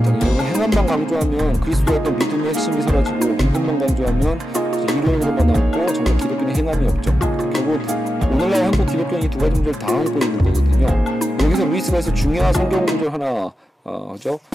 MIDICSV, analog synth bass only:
0, 0, Header, 1, 2, 480
1, 0, Start_track
1, 0, Tempo, 666667
1, 157, Time_signature, 4, 2, 24, 8
1, 9381, End_track
2, 0, Start_track
2, 0, Title_t, "Analog synth bass"
2, 0, Program_c, 0, 38
2, 0, Note_on_c, 0, 46, 93
2, 102, Note_off_c, 0, 46, 0
2, 157, Note_on_c, 0, 32, 104
2, 254, Note_off_c, 0, 32, 0
2, 526, Note_on_c, 0, 32, 93
2, 609, Note_off_c, 0, 32, 0
2, 1006, Note_on_c, 0, 27, 98
2, 1182, Note_off_c, 0, 27, 0
2, 1247, Note_on_c, 0, 32, 92
2, 1330, Note_off_c, 0, 32, 0
2, 2077, Note_on_c, 0, 32, 90
2, 2174, Note_off_c, 0, 32, 0
2, 2444, Note_on_c, 0, 32, 89
2, 2528, Note_off_c, 0, 32, 0
2, 2923, Note_on_c, 0, 27, 105
2, 3100, Note_off_c, 0, 27, 0
2, 3884, Note_on_c, 0, 39, 81
2, 3968, Note_off_c, 0, 39, 0
2, 3997, Note_on_c, 0, 34, 102
2, 4095, Note_off_c, 0, 34, 0
2, 4364, Note_on_c, 0, 34, 93
2, 4448, Note_off_c, 0, 34, 0
2, 4847, Note_on_c, 0, 29, 102
2, 5023, Note_off_c, 0, 29, 0
2, 5085, Note_on_c, 0, 34, 91
2, 5169, Note_off_c, 0, 34, 0
2, 5918, Note_on_c, 0, 34, 104
2, 6015, Note_off_c, 0, 34, 0
2, 6287, Note_on_c, 0, 34, 93
2, 6370, Note_off_c, 0, 34, 0
2, 6766, Note_on_c, 0, 29, 101
2, 6942, Note_off_c, 0, 29, 0
2, 7487, Note_on_c, 0, 41, 83
2, 7570, Note_off_c, 0, 41, 0
2, 7597, Note_on_c, 0, 37, 93
2, 7725, Note_on_c, 0, 34, 90
2, 7736, Note_off_c, 0, 37, 0
2, 7809, Note_off_c, 0, 34, 0
2, 7838, Note_on_c, 0, 32, 104
2, 7935, Note_off_c, 0, 32, 0
2, 8207, Note_on_c, 0, 32, 95
2, 8290, Note_off_c, 0, 32, 0
2, 8690, Note_on_c, 0, 27, 99
2, 8864, Note_off_c, 0, 27, 0
2, 8928, Note_on_c, 0, 32, 86
2, 9010, Note_off_c, 0, 32, 0
2, 9381, End_track
0, 0, End_of_file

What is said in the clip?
당연히 여러분 행함만 강조하면 그리스도의 어떤 믿음의 핵심이 사라지고 믿음만 강조하면 이론으로만 남고 정작 기독교는 행함이 없죠. 결국은 오늘날 한국 기독교는 이 두 가지 문제를 다 안고 있는 거거든요. 여기서 루이스가 해서 중요한 성경 구절 하나 어, 죠